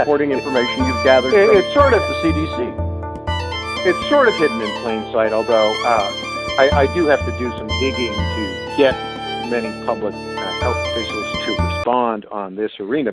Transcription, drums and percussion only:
0.31 tabla tin
0.55 tabla na
0.80 tabla na, tabla ge
1.05 tabla te
1.29 tabla te
1.42 tabla te
1.54 tabla ke
1.67 tabla te
1.79 tabla na, tabla ge
2.29 tabla tin, tabla ge
2.53 tabla na
2.78 tabla tin, tabla ge
3.03 tabla na
3.15 tabla ke
3.27 tabla na, tabla ge
3.77 tabla te
3.90 tabla te
4.02 tabla ke
4.14 tabla te
4.26 tabla na
4.51 tabla na
4.75 tabla tin
5.25 tabla tin
5.49 tabla na
5.73 tabla te
5.85 tabla te
5.98 tabla ke
6.11 tabla te
6.23 tabla te
6.35 tabla te
6.48 tabla ke
6.60 tabla te
6.72 tabla na, tabla ge
7.21 tabla tin, tabla ge
7.45 tabla na
7.58 tabla ke
7.70 tabla tin, tabla ge
7.94 tabla na
8.18 tabla na, tabla ge
8.67 tabla te
8.79 tabla te
8.91 tabla ke
9.04 tabla te
9.16 tabla te
9.40 tabla te
9.65 tabla tin
10.13 tabla tin
10.37 tabla na
10.62 tabla na, tabla ge
10.86 tabla te
11.10 tabla te
11.22 tabla te
11.34 tabla ke
11.46 tabla te
11.59 tabla na, tabla ge

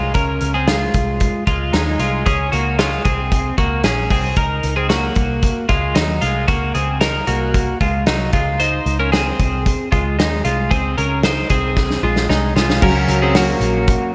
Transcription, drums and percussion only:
0.14 kick, closed hi-hat
0.41 closed hi-hat
0.68 snare, closed hi-hat
0.94 kick, closed hi-hat
1.20 kick, closed hi-hat
1.47 kick, closed hi-hat
1.74 snare, closed hi-hat
2.00 closed hi-hat
2.26 kick, closed hi-hat
2.53 closed hi-hat
2.79 snare, closed hi-hat
3.05 kick, closed hi-hat
3.32 kick, closed hi-hat
3.58 kick, closed hi-hat
3.84 snare, closed hi-hat
4.10 kick, open hi-hat
4.36 kick, closed hi-hat
4.63 closed hi-hat
4.90 snare, closed hi-hat
5.15 kick, closed hi-hat
5.43 kick, closed hi-hat
5.69 kick, closed hi-hat
5.95 snare, closed hi-hat
6.22 closed hi-hat
6.48 kick, closed hi-hat
6.75 closed hi-hat
7.01 snare, closed hi-hat
7.27 closed hi-hat
7.54 kick, closed hi-hat
7.81 kick, closed hi-hat
8.06 snare, closed hi-hat
8.33 kick, closed hi-hat
8.60 closed hi-hat
8.86 closed hi-hat
9.13 snare, closed hi-hat
9.40 kick, closed hi-hat
9.66 kick, closed hi-hat
9.92 kick, closed hi-hat
10.19 snare, closed hi-hat
10.45 closed hi-hat
10.71 kick, closed hi-hat
10.98 closed hi-hat
11.23 snare, closed hi-hat
11.50 kick, closed hi-hat
11.77 kick, snare
11.91 snare
12.16 snare
12.30 snare
12.57 snare
12.70 snare
12.82 kick, crash
13.09 hi-hat pedal, open hi-hat
13.35 snare, hi-hat pedal, open hi-hat
13.61 hi-hat pedal, open hi-hat
13.88 kick, hi-hat pedal, open hi-hat

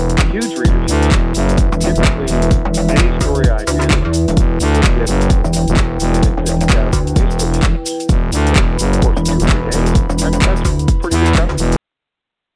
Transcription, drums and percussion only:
0.10 closed hi-hat, shaker
0.18 kick, snare, clap, closed hi-hat, shaker
0.41 closed hi-hat, open hi-hat, shaker
0.56 closed hi-hat, shaker
0.65 kick, closed hi-hat, shaker
0.88 closed hi-hat, open hi-hat, shaker
1.03 closed hi-hat, shaker
1.11 kick, snare, clap, closed hi-hat, shaker
1.34 closed hi-hat, open hi-hat, shaker
1.49 closed hi-hat, shaker
1.57 kick, closed hi-hat, shaker
1.73 shaker
1.80 closed hi-hat, open hi-hat, shaker
1.96 closed hi-hat, shaker
2.04 kick, snare, clap, closed hi-hat, shaker
2.28 snare, closed hi-hat, open hi-hat, shaker
2.42 closed hi-hat, shaker
2.51 kick, closed hi-hat, shaker
2.74 closed hi-hat, open hi-hat, shaker
2.89 closed hi-hat, shaker
2.97 kick, snare, clap, closed hi-hat, shaker
3.21 kick, closed hi-hat, open hi-hat, shaker
3.35 closed hi-hat, shaker
3.44 kick, closed hi-hat, shaker
3.59 snare, shaker
3.67 closed hi-hat, open hi-hat, shaker
3.82 clap, closed hi-hat, shaker
3.90 kick, snare, clap, closed hi-hat, open hi-hat, shaker
4.13 closed hi-hat, open hi-hat, shaker
4.28 closed hi-hat, shaker
4.37 kick, closed hi-hat, shaker
4.60 closed hi-hat, open hi-hat, shaker
4.75 closed hi-hat, shaker
4.83 kick, snare, clap, closed hi-hat, shaker
5.07 closed hi-hat, open hi-hat, shaker
5.21 closed hi-hat, shaker
5.30 kick, closed hi-hat, shaker
5.45 shaker
5.53 closed hi-hat, open hi-hat, shaker
5.68 closed hi-hat, shaker
5.77 kick, snare, clap, closed hi-hat, shaker
6.00 snare, closed hi-hat, open hi-hat, shaker
6.14 closed hi-hat, shaker
6.23 kick, closed hi-hat, shaker
6.46 closed hi-hat, open hi-hat, shaker
6.61 closed hi-hat, shaker
6.69 kick, snare, clap, closed hi-hat, shaker
6.93 kick, closed hi-hat, open hi-hat, shaker
7.07 closed hi-hat, shaker
7.16 kick, closed hi-hat, shaker
7.31 snare, shaker
7.39 closed hi-hat, open hi-hat, shaker
7.54 closed hi-hat, shaker
7.63 kick, snare, clap, closed hi-hat, shaker
7.86 closed hi-hat, open hi-hat, shaker
8.00 closed hi-hat, shaker
8.09 kick, closed hi-hat, shaker
8.32 closed hi-hat, open hi-hat, shaker
8.47 closed hi-hat, shaker
8.56 kick, snare, clap, closed hi-hat, shaker
8.79 closed hi-hat, open hi-hat, shaker
8.93 closed hi-hat, shaker
9.02 kick, closed hi-hat, shaker
9.17 shaker
9.25 closed hi-hat, open hi-hat, shaker
9.40 closed hi-hat, shaker
9.49 kick, snare, clap, closed hi-hat, shaker
9.71 snare, closed hi-hat, open hi-hat, shaker
9.86 closed hi-hat, shaker
9.95 kick, closed hi-hat, shaker
10.10 shaker
10.18 closed hi-hat, open hi-hat, shaker
10.33 closed hi-hat, shaker
10.41 kick, snare, clap, closed hi-hat, shaker
10.56 shaker
10.65 kick, closed hi-hat, open hi-hat, shaker
10.79 closed hi-hat, shaker
10.88 kick, closed hi-hat, shaker
11.03 snare, shaker
11.11 snare, closed hi-hat, open hi-hat, shaker
11.26 clap, closed hi-hat, shaker
11.35 kick, clap, closed hi-hat, open hi-hat, shaker
11.49 snare, closed hi-hat
11.58 open hi-hat, shaker
11.72 closed hi-hat, shaker

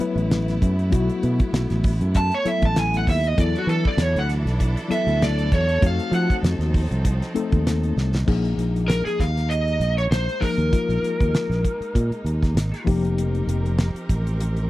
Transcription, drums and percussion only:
0.00 closed hi-hat
0.18 closed hi-hat
0.31 snare, closed hi-hat
0.48 snare, closed hi-hat
0.62 kick, closed hi-hat
0.79 closed hi-hat
0.92 kick, closed hi-hat
1.09 closed hi-hat
1.23 closed hi-hat
1.39 kick, closed hi-hat
1.54 snare, closed hi-hat
1.70 snare, closed hi-hat
1.84 kick, open hi-hat
2.01 closed hi-hat
2.15 kick, closed hi-hat
2.32 closed hi-hat
2.46 closed hi-hat
2.62 kick, closed hi-hat
2.76 snare, closed hi-hat
2.94 closed hi-hat
3.07 kick, open hi-hat
3.24 closed hi-hat
3.38 kick, closed hi-hat
3.55 closed hi-hat
3.69 closed hi-hat
3.85 kick
3.98 snare, closed hi-hat
4.16 closed hi-hat
4.29 snare, closed hi-hat
4.47 snare, closed hi-hat
4.60 kick, closed hi-hat
4.77 closed hi-hat
4.91 closed hi-hat
5.08 closed hi-hat
5.22 snare, closed hi-hat
5.38 closed hi-hat
5.52 kick, closed hi-hat
5.69 closed hi-hat
5.82 kick, closed hi-hat
5.99 closed hi-hat
6.13 closed hi-hat
6.30 kick, closed hi-hat
6.44 snare, closed hi-hat
6.61 snare, closed hi-hat
6.74 kick, open hi-hat
6.91 closed hi-hat
7.05 kick, closed hi-hat
7.22 snare, closed hi-hat
7.36 closed hi-hat
7.52 kick, closed hi-hat
7.67 snare, closed hi-hat
7.84 closed hi-hat
7.98 snare
8.15 snare
8.28 kick, crash
8.45 closed hi-hat
8.59 closed hi-hat
8.76 closed hi-hat
8.90 snare, closed hi-hat
9.07 snare, closed hi-hat
9.20 kick, snare, closed hi-hat
9.37 snare, closed hi-hat
9.51 closed hi-hat
9.68 closed hi-hat
9.81 closed hi-hat
9.98 closed hi-hat
10.12 snare, closed hi-hat
10.29 closed hi-hat
10.42 kick, open hi-hat
10.59 closed hi-hat
10.73 kick, closed hi-hat
10.90 closed hi-hat
11.04 closed hi-hat
11.20 kick, closed hi-hat
11.35 snare, closed hi-hat
11.52 snare, closed hi-hat
11.64 kick, closed hi-hat
11.82 closed hi-hat
11.95 kick, closed hi-hat
12.12 closed hi-hat
12.26 closed hi-hat
12.43 kick, snare, closed hi-hat
12.57 snare, closed hi-hat
12.74 snare, closed hi-hat
12.87 kick, open hi-hat
13.05 closed hi-hat
13.18 closed hi-hat
13.35 closed hi-hat
13.49 closed hi-hat
13.66 closed hi-hat
13.78 snare, closed hi-hat
13.96 closed hi-hat
14.09 kick, closed hi-hat
14.27 closed hi-hat
14.40 closed hi-hat
14.57 closed hi-hat

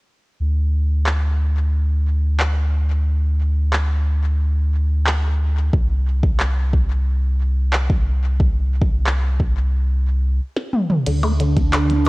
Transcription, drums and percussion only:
1.07 clap
2.40 clap
3.73 clap
5.07 clap
5.73 kick
6.23 kick
6.40 clap
6.73 kick
7.73 clap
7.90 kick
8.40 kick
8.81 kick
9.07 clap
9.40 kick
10.57 snare
10.73 mid tom
10.90 mid tom
11.07 closed hi-hat, crash
11.23 closed hi-hat, percussion blips
11.40 closed hi-hat
11.57 kick, closed hi-hat
11.73 clap, closed hi-hat, percussion blips
11.90 closed hi-hat

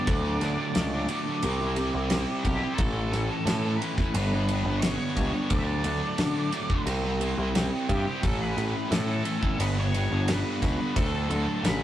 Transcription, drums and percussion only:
0.07 kick, ride
0.41 snare, ride
0.75 snare, ride
1.09 ride
1.43 ride
1.76 ride
2.10 snare, ride
2.45 kick, ride
2.78 kick, ride
3.13 snare, ride
3.47 snare, ride
3.82 ride
3.98 kick, snare
4.15 ride
4.49 ride
4.82 snare, ride
5.17 kick, ride
5.50 kick, ride
5.84 ride
6.18 snare, ride
6.52 ride
6.70 kick
6.87 ride
7.21 ride
7.55 snare, ride
7.89 kick, ride
8.23 kick, ride
8.58 ride
8.92 snare, ride
9.25 ride
9.43 kick
9.60 ride
9.94 ride
10.28 snare, ride
10.62 kick, snare, ride
10.96 kick, ride
11.31 ride
11.65 snare, ride

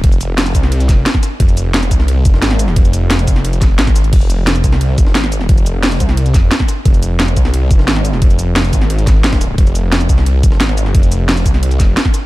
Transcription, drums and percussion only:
0.04 kick, closed hi-hat, ride
0.12 closed hi-hat, shaker
0.21 closed hi-hat, ride, shaker
0.38 snare, closed hi-hat, open hi-hat
0.46 closed hi-hat, ride, shaker
0.55 kick, closed hi-hat, ride, shaker
0.63 snare
0.72 closed hi-hat, ride
0.80 closed hi-hat, ride, shaker
0.89 kick, snare, closed hi-hat, ride, shaker
1.06 snare, closed hi-hat, ride
1.14 kick, snare
1.23 snare, closed hi-hat, ride, shaker
1.40 kick, closed hi-hat, ride
1.49 ride, shaker
1.57 closed hi-hat, ride, shaker
1.74 snare, closed hi-hat, ride
1.83 snare, closed hi-hat, shaker
1.91 kick, closed hi-hat, ride, shaker
2.00 snare
2.08 closed hi-hat, ride
2.25 kick, closed hi-hat, ride, shaker
2.34 snare
2.42 snare, closed hi-hat, ride
2.51 snare, ride
2.59 closed hi-hat, ride, shaker
2.68 snare
2.76 kick, closed hi-hat, ride
2.85 closed hi-hat, shaker
2.93 closed hi-hat, ride, shaker
3.10 snare, closed hi-hat, open hi-hat
3.19 snare, closed hi-hat, ride, shaker
3.28 kick, closed hi-hat, ride, shaker
3.36 snare
3.45 closed hi-hat, ride
3.53 closed hi-hat, ride, shaker
3.62 kick, snare, closed hi-hat, ride, shaker
3.79 snare, closed hi-hat, ride
3.87 kick, snare, shaker
3.96 snare, closed hi-hat, ride, shaker
4.04 closed hi-hat
4.13 kick, closed hi-hat, crash, ride
4.21 ride, shaker
4.30 closed hi-hat, ride, shaker
4.47 snare, closed hi-hat, ride
4.55 snare, closed hi-hat, shaker
4.64 kick, closed hi-hat, ride, shaker
4.72 snare
4.81 closed hi-hat, ride
4.98 kick, closed hi-hat, ride, shaker
5.07 snare
5.15 snare, closed hi-hat, ride
5.24 snare, ride
5.32 closed hi-hat, ride, shaker
5.41 snare
5.49 kick, closed hi-hat, ride
5.58 closed hi-hat, shaker
5.66 closed hi-hat, ride, shaker
5.83 snare, closed hi-hat, open hi-hat
5.92 closed hi-hat, ride, shaker
6.00 kick, closed hi-hat, ride, shaker
6.09 snare
6.17 closed hi-hat, ride
6.26 closed hi-hat, ride, shaker
6.34 kick, snare, closed hi-hat, ride, shaker
6.51 snare, closed hi-hat, ride
6.60 kick, snare
6.68 snare, closed hi-hat, ride, shaker
6.85 kick, closed hi-hat, ride
6.94 ride, shaker
7.03 closed hi-hat, ride, shaker
7.20 snare, closed hi-hat, ride
7.28 snare, closed hi-hat, shaker
7.37 kick, closed hi-hat, ride, shaker
7.45 snare
7.54 closed hi-hat, ride
7.71 kick, closed hi-hat, ride, shaker
7.79 snare
7.88 snare, closed hi-hat, ride
7.96 snare, ride
8.05 closed hi-hat, ride, shaker
8.13 snare
8.22 kick, closed hi-hat, ride
8.30 closed hi-hat, shaker
8.39 closed hi-hat, ride, shaker
8.56 snare, closed hi-hat, open hi-hat
8.64 closed hi-hat, ride, shaker
8.73 kick, closed hi-hat, ride, shaker
8.81 snare
8.90 closed hi-hat, ride
8.99 closed hi-hat, ride, shaker
9.07 kick, snare, closed hi-hat, ride, shaker
9.24 snare, closed hi-hat, ride
9.33 kick, snare, ride
9.41 snare, closed hi-hat, ride, shaker
9.58 kick, closed hi-hat, ride
9.67 ride, shaker
9.75 closed hi-hat, ride, shaker
9.92 snare, closed hi-hat, ride
10.01 snare, closed hi-hat, shaker
10.09 kick, closed hi-hat, ride, shaker
10.18 snare
10.26 closed hi-hat, ride
10.43 kick, closed hi-hat, ride, shaker
10.52 snare
10.60 snare, closed hi-hat, ride
10.69 snare, ride
10.78 closed hi-hat, ride, shaker
10.86 snare
10.95 kick, closed hi-hat, ride
11.03 closed hi-hat, shaker
11.12 closed hi-hat, ride, shaker
11.29 snare, closed hi-hat, open hi-hat
11.37 closed hi-hat, ride, shaker
11.46 kick, closed hi-hat, ride, shaker
11.54 snare
11.63 closed hi-hat, ride
11.71 closed hi-hat, ride, shaker
11.80 kick, snare, closed hi-hat, ride, shaker
11.97 snare, closed hi-hat, ride
12.05 kick, snare
12.14 snare, closed hi-hat, ride, shaker

